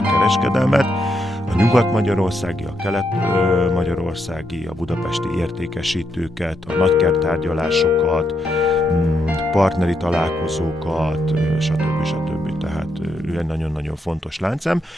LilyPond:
<<
  \new Staff \with { instrumentName = "Harp" } { \time 4/4 \key ees \major \tempo 4 = 72 << { c'''4 bes''4 aes''4. g''8 | f''1 | bes'4 ees''4 g''4 f''4 | ees''4. d''8 c''2 | } \\ { <bes' ees'' g'' bes''>4 <ees'' g''>4 <c'' f''>2 | bes'1 | <ees' g'>4 <g' bes'>4 <bes' d''>2 | <g' c''>2 <ees' g'>2 | } >> }
  \new Staff \with { instrumentName = "Harp" } { \clef bass \time 4/4 \key ees \major <g, g bes ees'>4 <g, g bes ees'>4 <aes, f c' f'>2 | <bes, f ees' f'>2 <bes, f d' f'>2 | ees,4 <bes ees'>4 ees,4 <bes d'>4 | ees,4 ees4 <g c'>2 | }
>>